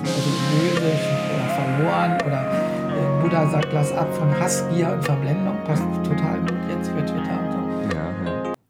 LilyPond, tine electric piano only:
\new Staff \with { instrumentName = "Tine electric piano" } { \time 4/4 \key des \major \tempo 4 = 84 << { r1 | r1 | r2. <c'' ees''>8 <aes' c''>16 <f' aes'>16 | } \\ { <ees f c' des' ees' aes'>2.~ <ees f c' des' ees' aes'>8 <ges bes des' ees' f'>8~ | <ges bes des' ees' f'>2.~ <ges bes des' ees' f'>8 r8 | <f aes c' ees' f'>1 | } >> }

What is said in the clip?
also böse oder verloren oder äh, Buddha sagt, lass ab von Hass, Gier und Verblendung, passt total gut jetzt für Twitter und so. Ja,